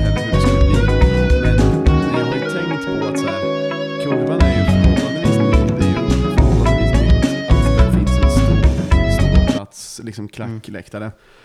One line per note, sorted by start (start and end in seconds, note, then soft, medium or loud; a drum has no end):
0.00 0.13 G#1 medium
0.00 0.13 D#4 medium
0.00 0.35 D#5 medium
0.05 closed hi-hat soft
0.16 0.40 B3 medium
0.16 closed hi-hat medium
0.16 low conga soft
0.31 0.74 F#1 medium
0.31 0.80 D#3 medium
0.31 0.81 G#3 medium
0.31 0.81 C#4 medium
0.31 0.81 F#4 soft
0.31 0.81 B4 medium
0.31 0.75 C#5 medium
0.31 closed hi-hat soft
0.31 high conga medium
0.44 0.68 B3 medium
0.44 snare loud
0.44 closed hi-hat medium
0.61 kick medium
0.73 0.97 G#1 medium
0.73 1.55 B4 medium
0.73 snare soft
0.73 closed hi-hat medium
0.73 high conga soft
0.73 low conga medium
0.88 1.50 D#3 medium
0.88 1.50 G#3 medium
0.88 0.99 B3 medium
0.88 1.50 C#4 medium
0.88 1.50 F#4 medium
0.88 1.50 B4 medium
0.88 closed hi-hat soft
1.01 1.25 B1 medium
1.01 1.25 D#4 medium
1.01 kick medium
1.01 closed hi-hat medium
1.01 high conga medium
1.17 closed hi-hat soft
1.30 kick medium
1.30 snare soft
1.30 closed hi-hat medium
1.45 1.68 G#1 medium
1.45 1.69 D#4 medium
1.45 closed hi-hat soft
1.58 1.85 D#3 medium
1.58 1.86 G#3 medium
1.58 1.85 C#4 medium
1.58 1.85 F#4 medium
1.58 1.87 G#4 medium
1.58 snare loud
1.58 closed hi-hat medium
1.73 closed hi-hat soft
1.73 high conga medium
1.86 1.99 D#2 medium
1.86 2.73 D#3 medium
1.86 2.73 G#3 medium
1.86 2.10 C#4 medium
1.86 2.73 C#4 medium
1.86 2.73 F#4 medium
1.86 2.16 F#4 medium
1.86 2.73 A#4 medium
1.86 kick loud
1.86 closed hi-hat medium
1.86 low conga medium
2.01 closed hi-hat soft
2.01 high conga medium
2.14 2.38 D#4 medium
2.14 2.32 A#4 medium
2.32 2.45 B4 medium
2.42 2.66 C#4 medium
2.42 3.01 A#4 medium
2.71 2.95 C#4 medium
2.87 3.27 D#3 medium
2.87 3.28 G#3 soft
2.87 3.28 C#4 medium
2.87 3.28 F#4 soft
2.87 3.28 C#5 medium
3.02 3.07 G#4 medium
3.15 3.25 C#4 medium
3.15 4.10 C#5 medium
3.28 3.51 E4 medium
3.42 4.04 D#3 medium
3.42 4.04 G#3 soft
3.42 4.04 C#4 medium
3.42 4.04 F#4 soft
3.42 4.04 B4 medium
3.71 3.95 E4 medium
4.10 4.39 D#3 medium
4.10 4.39 G#3 medium
4.10 4.39 C#4 medium
4.10 4.36 D#4 medium
4.10 4.39 F#4 medium
4.10 4.40 C#5 loud
4.39 4.53 F#2 medium
4.39 5.14 C#3 medium
4.39 5.15 F#3 medium
4.39 5.15 B3 medium
4.39 5.15 E4 medium
4.39 4.64 E4 medium
4.39 5.15 G#4 medium
4.39 4.68 E5 loud
4.39 kick loud
4.39 crash medium
4.55 4.66 F#2 medium
4.68 4.92 F#2 medium
4.68 4.92 C#4 medium
4.68 5.23 D#5 medium
4.68 closed hi-hat medium
4.84 kick medium
4.84 high conga medium
4.96 5.20 C#4 medium
4.96 snare loud
4.96 closed hi-hat medium
5.24 5.71 A2 medium
5.24 5.87 C#3 medium
5.24 5.87 F#3 medium
5.24 5.87 B3 medium
5.24 5.87 E4 medium
5.24 5.87 B4 medium
5.24 5.51 C#5 medium
5.24 snare soft
5.24 closed hi-hat medium
5.24 low conga medium
5.40 5.51 C#4 medium
5.53 5.77 E4 medium
5.53 5.60 A4 medium
5.53 kick medium
5.53 closed hi-hat medium
5.68 high conga medium
5.80 5.94 F#2 medium
5.80 6.33 G#4 medium
5.80 closed hi-hat medium
5.95 6.35 C#3 medium
5.95 6.36 F#3 medium
5.95 6.36 B3 medium
5.95 6.36 E4 medium
5.95 6.20 E4 medium
5.95 6.37 G#4 medium
5.95 muted fretless electric bass stroke soft
6.08 6.21 B1 medium
6.08 snare loud
6.08 closed hi-hat medium
6.24 high conga medium
6.36 6.74 A1 medium
6.36 7.37 C#3 medium
6.36 7.37 F#3 medium
6.36 7.37 B3 medium
6.36 6.61 D#4 medium
6.36 7.38 E4 medium
6.36 7.38 G#4 medium
6.36 kick medium
6.36 open hi-hat medium
6.36 low conga medium
6.52 high conga medium
6.66 6.89 E4 medium
6.66 6.92 E5 loud
6.66 closed hi-hat medium
6.80 6.92 A1 medium
6.93 7.17 A1 medium
6.93 7.18 C#4 medium
6.93 7.49 D#5 medium
6.93 closed hi-hat medium
7.08 kick medium
7.08 high conga medium
7.22 7.46 C#4 medium
7.22 snare medium
7.22 closed hi-hat medium
7.50 7.74 A1 medium
7.50 7.78 C#3 medium
7.50 7.79 F#3 medium
7.50 7.79 B3 medium
7.50 7.79 E4 medium
7.50 7.79 B4 medium
7.50 7.79 C#5 medium
7.50 kick medium
7.50 open hi-hat medium
7.50 low conga medium
7.66 7.77 C#4 medium
7.78 8.02 B1 loud
7.78 8.03 E4 medium
7.78 7.85 A4 medium
7.78 kick medium
7.78 closed hi-hat medium
7.93 high conga medium
8.06 8.19 B1 medium
8.06 8.59 C#5 medium
8.06 closed hi-hat medium
8.21 8.83 C#3 medium
8.21 8.83 F#3 medium
8.21 8.83 B3 medium
8.21 8.83 E4 medium
8.21 8.46 E4 medium
8.21 8.83 G#4 medium
8.21 muted fretless electric bass stroke soft
8.21 kick medium
8.34 8.58 G#1 medium
8.34 snare medium
8.34 closed hi-hat medium
8.50 high conga medium
8.63 8.87 D#4 medium
8.63 kick medium
8.63 snare soft
8.63 open hi-hat medium
8.63 low conga medium
8.78 high conga medium
8.91 9.05 F#1 medium
8.91 9.59 C#3 medium
8.91 9.59 F#3 medium
8.91 9.59 B3 medium
8.91 9.15 E4 medium
8.91 9.59 E4 soft
8.91 9.59 G#4 medium
8.91 9.19 E5 loud
8.91 kick loud
8.91 closed hi-hat medium
9.06 9.17 F#1 medium
9.19 9.43 F#1 medium
9.19 9.43 C#4 medium
9.19 9.59 D#5 medium
9.19 closed hi-hat medium
9.34 kick medium
9.34 high conga medium
9.47 9.59 C#4 medium
9.47 snare loud
9.47 closed hi-hat medium